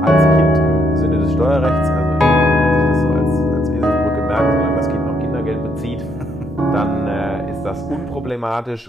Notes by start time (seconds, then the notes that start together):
0.07 D#3 D#4 F#4 C#5
1.65 D#5
2.21 B3 D#4 G#4 G#5
3.83 D#5
4.37 C#4 F#4 A#4 C#5
6.58 C#4 F4 C#5